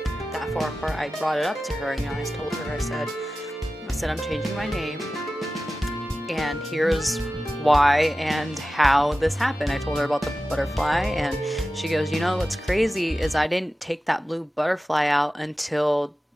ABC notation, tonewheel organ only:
X:1
M:7/8
L:1/8
Q:1/4=109
K:Bb
V:1 name="Tonewheel organ"
[G,B,EF]6- [G,B,EF] | [F,B,DF]6- [F,B,DF] | [A,CDF]6- [A,CDF] | [B,CDF]6- [B,CDF]- |
[B,CDF]6- [B,CDF] | [B,DEG]6- [B,DEG]- | [B,DEG]6- [B,DEG] |]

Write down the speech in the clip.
that far apart, I brought it up to her. You know, I told her, I said, I said, I'm changing my name and here's why and how this happened. I told her about the butterfly, and she goes, You know what's crazy is I didn't take that blue butterfly out until